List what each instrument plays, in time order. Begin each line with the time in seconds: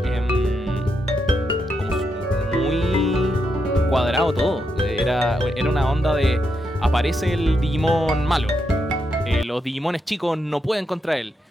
Already playing: kora B3 D4 E4 F#4 A4, balafon B4
0.03 upright bass B1, kora B2 F#5
0.14 djembe tone
0.25 djembe slap
0.29 balafon F#4
0.35 djembe slap, djembe bass
0.45 kora D5, djembe tone
0.67 upright bass B1, kora D4
0.76 djembe slap, djembe tone
0.87 kora G5, djembe bass
1.08 kora C#5, balafon D5
1.18 djembe slap, djembe tone
1.28 upright bass D2, kora D3, balafon B4, djembe bass
1.50 balafon A4, djembe slap, djembe tone
1.60 kora G5, djembe slap
1.70 balafon G4, kora F#5, djembe slap
1.80 kora E5, djembe bass
1.90 upright bass D2, kora D4 D5, balafon F#4, djembe slap, djembe tone
1.99 kora E5, djembe slap
2.11 kora D5
2.21 kora C#5, djembe tone
2.31 upright bass A1, kora B4, djembe bass
2.41 kora C#5, djembe slap
2.51 upright bass B1, kora B2 D5, balafon E4
2.62 kora C#5
2.72 kora B4, djembe slap
2.82 kora A4, djembe slap, djembe bass
2.92 balafon D4, kora G4, djembe tone
3.02 kora F#4
3.13 upright bass B1, kora D4 A4, balafon F#4
3.23 kora G4, djembe slap, djembe tone
3.34 kora F#4, djembe bass
3.44 kora E4
3.54 kora D4
3.65 kora C#4, djembe slap, djembe tone
3.75 upright bass D2, kora D3, djembe bass
3.95 kora E4, djembe slap, djembe tone
4.07 djembe slap
4.16 kora A4, balafon A4, djembe slap
4.28 djembe bass
4.37 upright bass D2, kora D4, balafon D5, djembe slap, djembe tone
4.48 djembe slap
4.58 kora F#4
4.68 djembe tone
4.78 upright bass C#2, balafon B4, djembe bass
4.89 djembe slap
4.98 upright bass B1, kora B2 G5, balafon C#5
5.09 djembe tone
5.19 balafon D5, djembe slap
5.30 djembe bass
5.40 balafon B4, kora D5, djembe tone
5.60 upright bass B1, kora D4, balafon F#4
5.71 djembe slap, djembe tone
5.81 kora F#5, djembe bass
6.02 kora C#5
6.12 djembe slap, djembe tone
6.23 upright bass D2, kora D3, djembe bass
6.43 kora E4, djembe tone
6.54 djembe slap
6.64 kora A4
6.75 djembe bass
6.84 upright bass D2, kora D4, djembe slap, djembe tone
6.96 djembe slap
7.05 kora F#4, djembe slap
7.17 djembe slap, djembe tone
7.26 upright bass A1, djembe bass
7.38 djembe slap
7.46 upright bass B1, kora B2 G5
7.58 djembe tone
7.79 djembe slap, djembe bass
7.87 balafon B4, kora D5, djembe tone
7.99 djembe slap
8.07 upright bass B1, kora D4, balafon F#5
8.18 djembe bass
8.28 kora G5, djembe bass
8.38 djembe bass
8.49 kora C#5, balafon D5, djembe slap
8.59 djembe slap
8.69 upright bass D2, kora D3, balafon E5, djembe bass
8.90 kora E4, balafon F#5, djembe slap, djembe tone
9.00 djembe slap
9.10 kora A4, balafon E5, djembe slap
9.20 djembe bass
9.30 upright bass D2, kora D4, balafon D5, djembe slap, djembe tone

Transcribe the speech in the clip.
em, como muy cuadrado todo. Era, era una onda de... Aparece el Digimon malo. Eh, los Digimones chicos no pueden contra él.